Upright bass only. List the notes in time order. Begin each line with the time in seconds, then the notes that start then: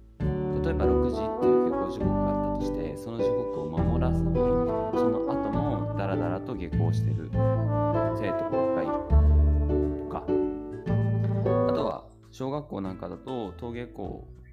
0.20 D2
2.00 G1
3.77 E1
5.53 A1
6.73 A1
7.33 A1
9.10 D2
10.87 A1